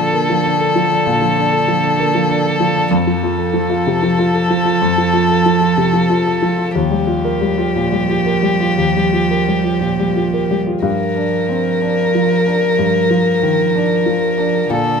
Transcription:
0.00 1.02 A#2 medium
0.00 2.87 D3 medium
0.00 0.30 F3 soft
0.00 0.45 D4 soft
0.00 0.61 A4 soft
0.00 2.87 A4 medium
0.13 0.38 A#3 soft
0.30 0.54 F3 soft
0.45 0.69 D4 soft
0.61 0.85 A4 soft
0.76 1.00 F3 soft
0.91 1.16 D4 soft
1.07 2.88 A#2 medium
1.22 1.46 F3 soft
1.37 1.62 D4 soft
1.53 1.77 A4 soft
1.68 1.92 F3 soft
1.84 2.08 D4 soft
2.00 2.24 A#3 soft
2.15 2.39 F3 soft
2.29 2.54 D4 soft
2.45 2.70 A4 soft
2.60 2.85 F3 soft
2.76 2.91 D4 soft
2.91 4.77 F2 medium
2.91 6.71 F3 medium
2.91 6.71 A4 medium
3.07 3.32 F3 soft
3.23 3.48 F4 soft
3.38 3.63 A4 soft
3.54 3.79 F3 soft
3.70 3.95 F4 soft
3.87 4.11 C3 soft
4.03 4.27 F3 soft
4.19 4.43 F4 soft
4.35 4.59 A4 soft
4.50 4.75 F3 soft
4.65 4.91 F4 soft
4.82 6.71 F2 medium
4.98 5.23 F3 soft
5.14 5.39 F4 soft
5.31 5.56 A4 soft
5.46 5.72 F3 soft
5.61 5.87 F4 soft
5.77 6.04 C3 soft
5.93 6.19 F3 soft
6.10 6.36 F4 soft
6.27 6.52 A4 soft
6.42 6.68 F3 soft
6.58 6.74 F4 soft
6.75 8.75 D#2 soft
6.75 10.60 F3 medium
6.75 10.60 G4 medium
6.91 7.17 G3 soft
7.07 7.34 F4 soft
7.25 7.51 A#4 soft
7.41 7.68 G3 soft
7.58 7.85 F4 soft
7.76 8.02 A#2 soft
7.92 8.19 G3 soft
8.09 8.37 F4 soft
8.26 8.54 A#4 soft
8.43 8.71 G3 soft
8.60 8.88 F4 soft
8.78 10.80 D#2 soft
8.96 9.23 G3 soft
9.13 9.40 F4 soft
9.31 9.58 A#4 soft
9.47 9.75 G3 soft
9.64 9.91 F4 soft
9.81 10.08 A#2 soft
10.00 10.27 G3 soft
10.16 10.44 F4 soft
10.34 10.61 A#4 soft
10.51 10.78 G3 soft
10.67 10.84 F4 soft
10.82 12.75 G2 soft
10.82 14.68 F3 soft
10.82 14.72 A#4 medium
11.16 11.69 D4 soft
11.49 11.82 C4 soft
11.82 12.34 D4 soft
12.15 12.67 F3 soft
12.46 12.99 D4 soft
12.79 14.67 G2 soft
13.10 13.63 F3 soft
13.43 13.75 D#3 soft
13.75 14.26 D4 soft
14.06 14.57 F3 soft
14.38 14.71 D4 soft
14.70 15.00 A#2 soft
14.70 15.00 D3 medium
14.70 15.00 A4 medium

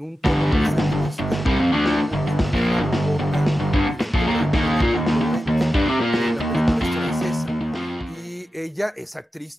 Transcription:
0.24 0.50 G1 loud
0.24 0.51 G2 medium
0.24 0.51 D3 loud
0.24 0.52 G3 loud
0.24 kick loud
0.24 snare loud
0.24 open hi-hat medium
0.52 0.64 D2 medium
0.52 0.64 D3 loud
0.52 0.65 A3 loud
0.52 kick loud
0.66 0.78 G1 medium
0.66 0.78 G2 medium
0.66 0.78 D3 medium
0.78 0.91 G1 medium
0.78 0.91 G2 medium
0.78 0.91 D3 medium
0.78 snare loud
0.78 open hi-hat medium
0.92 1.05 G1 medium
0.92 1.04 G2 medium
0.92 1.06 D3 medium
1.06 muted overdriven electric guitar stroke medium
1.06 muted picked electric bass stroke soft
1.19 1.44 G1 medium
1.19 1.40 G2 medium
1.19 1.41 D3 medium
1.32 snare loud
1.32 open hi-hat medium
1.45 1.57 C2 loud
1.45 1.58 C3 medium
1.45 1.59 G3 loud
1.45 kick loud
1.58 1.71 F2 loud
1.58 1.72 F3 medium
1.58 1.72 C4 medium
1.72 1.97 D2 medium
1.72 1.98 D3 medium
1.72 1.99 A3 medium
1.72 1.99 D4 medium
1.86 snare loud
1.86 open hi-hat medium
1.99 muted picked electric bass stroke soft
1.99 muted overdriven electric guitar stroke medium
2.11 2.23 G1 medium
2.11 2.26 G2 medium
2.11 2.26 D3 medium
2.24 2.50 G1 medium
2.24 2.48 G2 medium
2.24 2.48 D3 medium
2.39 kick loud
2.39 snare loud
2.39 open hi-hat medium
2.53 2.78 A#1 medium
2.53 2.79 A#2 medium
2.53 2.80 F3 loud
2.53 2.80 A#3 loud
2.53 kick medium
2.79 2.92 G1 medium
2.79 2.92 G2 medium
2.79 2.92 D3 medium
2.93 3.18 G1 medium
2.93 3.15 G2 medium
2.93 3.15 D3 medium
2.93 snare loud
2.93 open hi-hat medium
3.18 3.31 G1 medium
3.18 3.32 G2 medium
3.18 3.32 D3 medium
3.32 3.58 G1 medium
3.32 3.55 G2 medium
3.32 3.55 D3 medium
3.47 snare loud
3.47 open hi-hat medium
3.60 3.72 G1 medium
3.60 3.72 G2 medium
3.60 3.73 D3 medium
3.73 3.86 G1 loud
3.73 3.86 G2 medium
3.73 3.86 D3 medium
3.73 kick loud
3.86 muted picked electric bass stroke soft
3.86 muted overdriven electric guitar stroke medium
3.99 muted picked electric bass stroke soft
3.99 muted overdriven electric guitar stroke medium
3.99 snare loud
3.99 open hi-hat medium
4.14 4.26 A#1 loud
4.14 4.27 A#2 medium
4.14 4.27 F3 loud
4.14 kick loud
4.27 4.40 D#2 loud
4.27 4.40 D#3 medium
4.27 4.40 A#3 medium
4.40 4.53 G1 medium
4.40 4.54 G2 medium
4.40 4.53 D3 medium
4.53 4.78 D#2 loud
4.53 4.80 D#3 medium
4.53 4.80 A#3 medium
4.53 4.80 D#4 loud
4.53 kick loud
4.53 snare loud
4.53 open hi-hat medium
4.80 4.93 A#2 loud
4.80 4.93 A#3 medium
4.80 4.94 F4 loud
4.80 kick loud
4.94 5.06 D#2 medium
4.94 5.07 D#3 medium
4.94 5.08 A#3 medium
5.06 5.18 D#2 medium
5.06 5.20 D#3 medium
5.06 5.20 A#3 medium
5.06 snare loud
5.06 open hi-hat medium
5.19 5.32 D#2 medium
5.19 5.34 D#3 medium
5.19 5.34 A#3 medium
5.32 muted picked electric bass stroke soft
5.32 muted overdriven electric guitar stroke medium
5.46 5.72 D#2 medium
5.46 5.69 D#3 medium
5.46 5.69 A#3 medium
5.61 snare loud
5.61 open hi-hat medium
5.74 5.85 G2 medium
5.74 5.87 G3 medium
5.74 5.87 D4 loud
5.74 kick loud
5.86 5.99 C3 loud
5.86 6.00 C4 medium
5.86 6.00 G4 medium
5.99 6.25 A#2 medium
5.99 6.27 A#3 medium
5.99 6.27 F4 loud
5.99 6.27 A#4 loud
6.14 snare loud
6.14 open hi-hat medium
6.27 muted picked electric bass stroke soft
6.27 muted overdriven electric guitar stroke medium
6.39 6.53 D#2 medium
6.39 6.54 D#3 medium
6.39 6.54 A#3 medium
6.54 6.79 D#2 medium
6.54 6.76 D#3 medium
6.54 6.76 A#3 medium
6.68 kick loud
6.68 snare loud
6.68 open hi-hat medium
6.81 7.05 F2 medium
6.81 7.07 F3 loud
6.81 7.07 C4 medium
6.81 7.08 F4 loud
6.81 kick medium
7.06 7.19 D#2 medium
7.06 7.20 D#3 medium
7.06 7.21 A#3 medium
7.20 7.45 D#2 medium
7.20 7.43 D#3 medium
7.20 7.43 A#3 medium
7.20 snare loud
7.20 open hi-hat medium
7.46 7.59 D#2 medium
7.46 7.59 D#3 medium
7.46 7.60 A#3 medium
7.59 7.72 D#2 medium
7.59 7.74 D#3 medium
7.59 7.74 A#3 medium
7.73 7.98 F2 medium
7.73 8.00 F3 medium
7.73 8.01 C4 medium
7.73 8.01 F4 loud
7.73 snare loud
7.73 open hi-hat medium
8.00 8.12 F2 loud
8.00 8.14 F3 medium
8.00 8.14 C4 loud
8.00 kick medium
8.13 8.51 A#2 medium
8.13 8.54 A#3 medium
8.13 8.54 F4 loud
8.13 8.54 A#4 medium
8.26 snare medium
8.40 high tom medium
8.53 8.79 D#2 medium
8.53 8.80 D#3 medium
8.53 8.80 A#3 medium
8.53 8.81 D#4 loud
8.53 mid tom loud
8.66 floor tom medium

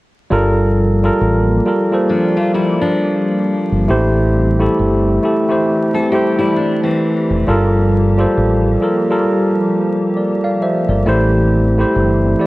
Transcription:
0.30 1.08 G1 loud
0.30 3.85 F3 medium
0.30 0.94 G3 loud
0.30 12.46 G3 medium
0.30 3.85 A#3 medium
0.30 0.94 F4 loud
0.30 3.85 G4 medium
0.30 0.95 A4 loud
0.30 0.95 A#4 loud
1.03 1.60 G3 medium
1.03 1.60 F4 medium
1.03 1.60 A4 medium
1.03 1.61 A#4 loud
1.21 1.59 A1 medium
1.66 1.89 G3 medium
1.66 1.90 F4 medium
1.66 1.90 A4 medium
1.66 1.91 A#4 medium
1.92 3.49 G3 medium
1.92 3.49 F4 medium
1.92 3.50 A4 medium
1.92 3.50 C5 medium
2.09 2.35 F3 medium
2.09 2.35 D4 medium
2.37 2.53 A3 medium
2.37 2.53 F4 medium
2.54 2.80 G3 medium
2.54 2.80 E4 medium
2.81 3.85 F3 medium
2.81 3.84 D4 medium
3.72 3.87 G1 medium
3.88 4.67 A1 loud
3.88 7.44 E3 medium
3.88 4.52 A3 loud
3.88 7.44 C4 medium
3.88 4.52 E4 medium
3.88 12.46 G4 medium
3.88 4.53 G4 medium
3.88 4.53 C5 loud
4.59 5.17 A3 medium
4.59 5.17 E4 medium
4.59 5.18 G4 medium
4.59 5.18 A4 medium
4.79 5.17 G1 medium
5.23 5.47 A3 medium
5.23 5.48 E4 medium
5.23 5.48 G4 medium
5.23 5.48 A4 medium
5.49 6.07 A3 medium
5.49 6.07 E4 medium
5.49 6.07 G4 medium
5.49 6.08 C5 medium
5.94 6.12 C4 medium
5.94 6.11 A4 medium
6.12 7.36 A3 medium
6.12 7.36 E4 medium
6.12 6.38 G4 medium
6.12 7.37 G4 medium
6.12 7.37 C5 medium
6.39 6.56 G3 medium
6.39 6.56 E4 medium
6.56 6.82 D4 medium
6.83 7.43 E3 medium
6.83 7.43 C4 medium
7.30 7.45 F1 medium
7.47 8.25 G1 loud
7.47 11.01 F3 medium
7.47 8.11 G3 loud
7.47 11.01 A#3 medium
7.47 8.11 F4 loud
7.47 8.11 A4 loud
7.47 8.12 A#4 loud
8.18 8.75 G3 medium
8.18 8.76 F4 medium
8.18 8.76 A4 medium
8.18 8.77 C5 medium
8.38 8.76 A1 loud
8.81 9.05 G3 medium
8.81 9.06 F4 medium
8.81 9.06 A4 medium
8.81 9.06 A#4 medium
9.10 10.66 G3 medium
9.10 10.67 F4 medium
9.10 10.17 A4 medium
9.10 10.16 A#4 medium
10.17 10.42 A#4 medium
10.17 10.42 D5 medium
10.44 10.60 D5 medium
10.44 10.60 F5 medium
10.62 10.87 C5 medium
10.62 10.87 E5 medium
10.88 11.03 G1 medium
10.88 11.31 A#4 medium
10.88 11.31 D5 medium
11.05 11.83 A1 loud
11.05 12.46 E3 medium
11.05 11.69 A3 loud
11.05 12.46 C4 medium
11.05 11.70 E4 medium
11.05 11.70 G4 medium
11.05 11.70 C5 loud
11.78 12.35 A3 medium
11.78 12.35 E4 medium
11.78 12.35 G4 medium
11.78 12.36 C5 medium
11.96 12.34 G1 medium
12.39 12.46 A3 medium
12.39 12.46 E4 medium
12.39 12.46 G4 medium
12.39 12.46 D5 medium

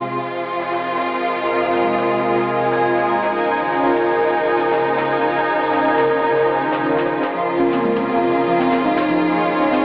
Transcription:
0.00 3.30 C3 medium
0.00 3.30 F3 medium
0.00 7.30 G#3 medium
0.00 3.30 F4 medium
0.00 8.94 F4 medium
0.00 8.43 A#4 medium
0.00 8.09 D#5 medium
0.09 0.18 C3 medium
0.09 0.18 G#3 medium
0.09 0.18 F4 medium
0.34 shaker medium
0.59 snare soft
0.59 shaker medium
0.71 snare soft
0.76 8.94 G#5 medium
0.97 snare soft
1.59 2.06 C3 medium
1.59 2.06 G#3 medium
1.59 2.06 F4 medium
1.59 shaker medium
1.72 snare soft
1.97 snare soft
2.09 3.33 C3 medium
2.09 3.33 G#3 medium
2.09 3.33 F4 medium
2.09 shaker medium
2.35 shaker medium
2.59 shaker medium
2.71 snare soft
2.85 shaker medium
2.97 snare soft
3.09 shaker medium
3.23 snare soft
3.34 9.84 C#3 medium
3.34 7.34 C#3 medium
3.34 9.84 F3 medium
3.34 7.30 D#4 medium
3.34 shaker medium
3.58 4.06 D#3 medium
3.58 4.06 C#4 medium
3.58 4.06 F4 medium
3.58 shaker medium
3.72 snare soft
3.85 shaker medium
3.97 closed hi-hat soft
4.09 shaker medium
4.34 shaker medium
4.59 snare soft
4.59 shaker medium
4.71 snare soft
4.84 shaker medium
4.97 snare medium
5.09 shaker medium
5.34 shaker medium
5.59 shaker medium
5.72 snare soft
5.83 shaker medium
5.97 snare soft
6.09 shaker medium
6.34 shaker medium
6.59 6.68 D#3 medium
6.59 6.68 C#4 medium
6.59 6.68 F4 medium
6.59 shaker medium
6.72 7.33 D#3 medium
6.72 7.33 C#4 medium
6.72 7.33 F4 medium
6.72 snare soft
6.85 shaker medium
6.97 snare soft
7.09 shaker medium
7.22 snare soft
7.34 7.39 F3 medium
7.34 9.84 A#3 medium
7.34 9.32 A#3 medium
7.34 7.99 F4 loud
7.34 9.84 F4 medium
7.34 shaker medium
7.50 9.84 G#4 medium
7.59 8.06 C#3 medium
7.59 8.06 A#3 medium
7.59 7.71 C#4 medium
7.59 8.06 F4 medium
7.59 shaker medium
7.66 9.84 D#4 medium
7.72 7.79 C4 medium
7.72 snare soft
7.84 7.96 G#3 medium
7.84 shaker medium
7.91 9.84 C#5 medium
7.96 8.04 C3 medium
7.96 closed hi-hat soft
8.09 8.18 C#3 medium
8.09 8.18 A#3 medium
8.09 8.21 C4 medium
8.09 8.74 F4 medium
8.09 8.18 F4 medium
8.09 shaker medium
8.22 8.33 C3 medium
8.34 8.39 C#4 medium
8.34 shaker medium
8.47 8.58 F3 loud
8.47 9.84 F5 medium
8.59 8.67 C4 medium
8.59 snare soft
8.59 shaker medium
8.71 8.79 C4 medium
8.71 snare soft
8.84 8.96 G#3 medium
8.84 9.84 D#4 loud
8.84 shaker medium
8.96 9.04 C3 medium
8.96 snare medium
9.09 9.21 F3 medium
9.09 shaker medium
9.22 9.29 F3 medium
9.34 9.39 F3 medium
9.34 9.84 G#3 medium
9.34 shaker medium
9.59 9.84 C#3 medium
9.59 9.84 A#3 medium
9.59 9.71 C#4 medium
9.59 9.84 F4 medium
9.59 shaker medium
9.72 9.79 C4 medium
9.72 snare soft

